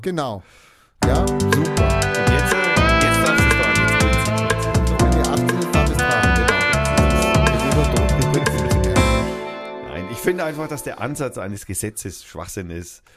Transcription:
1.02 G1 D3 G3 B3 D4 G4 B4 D5 B5, kick, closed hi-hat
1.15 closed hi-hat
1.27 closed hi-hat
1.40 G2, closed hi-hat
1.52 cross-stick, closed hi-hat
1.65 closed hi-hat
1.77 G1 A3, kick, closed hi-hat
1.90 closed hi-hat
2.02 B3, closed hi-hat
2.15 closed hi-hat
2.27 B1, kick, closed hi-hat
2.39 closed hi-hat
2.51 D4, cross-stick, closed hi-hat
2.64 closed hi-hat
2.75 A1 E3 A3 C4 E4 A4 C5 E5 C6, kick, closed hi-hat
2.89 closed hi-hat
3.01 A1, closed hi-hat
3.14 closed hi-hat
3.26 D4, closed hi-hat
3.38 A2, kick, closed hi-hat
3.51 cross-stick, closed hi-hat
3.63 closed hi-hat
3.75 A1, closed hi-hat
3.88 closed hi-hat
4.00 C4, kick, closed hi-hat
4.12 A1, closed hi-hat
4.25 A2 A3, closed hi-hat
4.38 closed hi-hat
4.50 A1, cross-stick, closed hi-hat
4.63 closed hi-hat
4.74 A#1, kick, closed hi-hat
4.87 closed hi-hat
4.99 B1 F3 B3 D4 F4 B4 D5 B5, kick, closed hi-hat
5.12 closed hi-hat
5.24 closed hi-hat
5.37 B2, closed hi-hat
5.49 cross-stick, closed hi-hat
5.62 closed hi-hat
5.73 D2 A3, kick, closed hi-hat
5.87 closed hi-hat
5.99 B3, closed hi-hat
6.11 closed hi-hat
6.23 F2, kick, closed hi-hat
6.36 closed hi-hat
6.48 D4, cross-stick, closed hi-hat
6.61 closed hi-hat
6.73 C#2 A3, closed hi-hat
6.85 closed hi-hat
6.96 D2 F#3 A3 C4 D4 F#4 C5 A5, kick, closed hi-hat
7.10 closed hi-hat
7.22 closed hi-hat
7.34 D3, kick, closed hi-hat
7.47 cross-stick, closed hi-hat
7.59 closed hi-hat
7.72 D2, kick, closed hi-hat
7.84 closed hi-hat
7.96 kick, closed hi-hat
8.09 D2, closed hi-hat
8.22 D3, closed hi-hat
8.34 closed hi-hat
8.46 D2, cross-stick, closed hi-hat
8.58 closed hi-hat
8.71 G#1, kick, closed hi-hat
8.84 closed hi-hat
8.96 A1 E3 A3 C4 E4, kick, open hi-hat

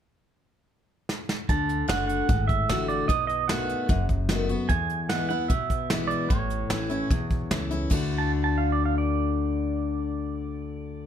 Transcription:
1.09 snare
1.29 snare
1.49 D2 D3 A5, kick, closed hi-hat
1.69 closed hi-hat
1.88 F#1 D3 A3 D4 F#4 F#5, snare, closed hi-hat
2.08 F#5, closed hi-hat
2.29 G#1 A2, kick, closed hi-hat
2.48 E5, kick, closed hi-hat
2.69 A1 D3 A3 D4 F#4, snare, closed hi-hat
2.88 D5, closed hi-hat
3.08 B1 B2 D#5, kick, closed hi-hat
3.27 D#5, closed hi-hat
3.48 D#3 A3 B3 F#4 F#5, snare, closed hi-hat
3.69 closed hi-hat
3.89 F#1 F#2, kick, closed hi-hat
4.09 kick, closed hi-hat
4.29 D#3 A3 B3 F#4, snare, closed hi-hat
4.49 B3 F#4, closed hi-hat
4.69 E2 G#5, kick, closed hi-hat
4.90 closed hi-hat
5.09 E3 G#3 B3 E4 F#5, snare, closed hi-hat
5.29 E4 F#5, closed hi-hat
5.33 B3
5.48 B1 B2 E5, kick, closed hi-hat
5.70 kick, closed hi-hat
5.90 E3 G#3 B3 E4, snare, closed hi-hat
6.08 D5, closed hi-hat
6.29 A1 A2 C#5, kick, closed hi-hat
6.50 closed hi-hat
6.70 A1 E3 A3 C#4 E4, snare, closed hi-hat
6.90 C#4 E4, closed hi-hat
7.10 B1 E2, kick, closed hi-hat
7.30 kick, closed hi-hat
7.51 C#2 E3 A3 C#4 E4, snare, closed hi-hat
7.71 C#4 E4, closed hi-hat
7.90 D2 D3 A3 D4 F#4, kick, crash
8.18 A5
8.44 A5
8.58 F5
8.72 D5
8.85 F5
8.98 D5

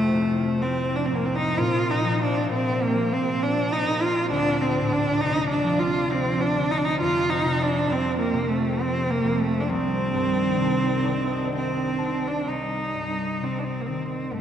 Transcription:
Already playing: F2 A2 C3 F3 A3 C4
0.13 C3
0.62 C4
0.96 D4
1.06 C4
1.11 F2
1.15 A#3
1.25 C4
1.36 D#4
1.55 A#2 C3 C4 F4
1.91 D#4
2.05 F3
2.23 D4
2.49 A#2
2.53 C4
2.83 A#3
2.94 F3
3.13 C4
3.43 D4
3.73 D#4
3.86 A#2
4.01 F4
4.29 D2 C3 F3 D4 D5
4.61 C4
4.76 A2
4.93 D4
5.21 C3 D#4
5.50 D4
5.64 F3
5.79 F4
6.11 C4
6.41 D4
6.55 D3
6.71 D#4
6.78 D4
6.84 D#4
6.99 F2 C3 C4 F4
7.30 D#4
7.45 C3
7.62 D4
7.89 F2 C4
8.19 A#3
8.33 C3
8.48 A3
8.81 C4
9.10 A#3
9.25 F2
9.41 A3
9.60 D4
9.68 C2 C3 D#3 C4 D4
10.14 G2
10.58 C3
11.04 D#3 D5
11.28 D#5
11.53 G5
11.57 C4
11.98 C3 A5
12.27 D4
12.48 C2 D#4
12.94 G2
13.41 C3 C4
13.59 D4
13.64 C4
13.81 A#3
13.86 D#3 C4
14.10 C4
14.32 G2 A3

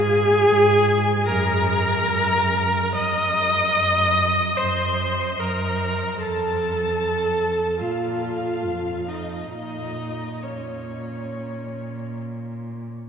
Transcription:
Already playing: G#2 G#4 G#5
0.48 G#2
1.26 F#2 A#4 A#5
2.09 F#2
2.96 F#2 D#5 D#6
3.76 F#2
4.57 F#2 C5 C6
5.39 F#2 A#4 A#5
6.20 F2 A4 A5
7.81 A#2 F4 F5
8.65 F2
9.07 D#4 D#5
9.53 A#2 D#4 D#5
10.42 C#4 C#5

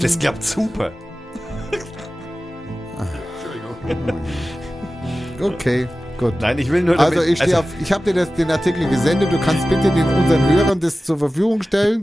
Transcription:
Already playing: A1 A2 E3 C4 E4 A4 E5
0.29 A1 A2 E3 A4
0.69 C4 E4 A4 E5
1.09 E3
1.49 A1 A2
1.88 C4 E4 A4 E5
2.29 E4
2.67 A1 A2 A4
3.06 C4 E4 A4 E5
3.46 E3
3.84 E1 E2 B3 E4 G4 E5
4.23 B2 B3 E4 G4 E5
4.64 E4
5.03 E1 E2 B2 G4
5.44 B3 E4 G4 E5
5.86 B2
6.28 E1 E2
6.71 B3 E4 G4 E5
7.14 E4
7.56 E1 E2 G4
7.99 B3 E4 G4 E5
8.42 B2 A4 A5 A6
8.83 C2 C3 G3 C4 E4 G4 E5 G5 G6
9.03 C4
9.25 E4 C5
9.45 C4 G4
9.66 E4 C5
9.85 D4 E5
10.05 E4 G4 G5 G6
10.26 C4 E5
10.45 E4 C5
10.65 C4

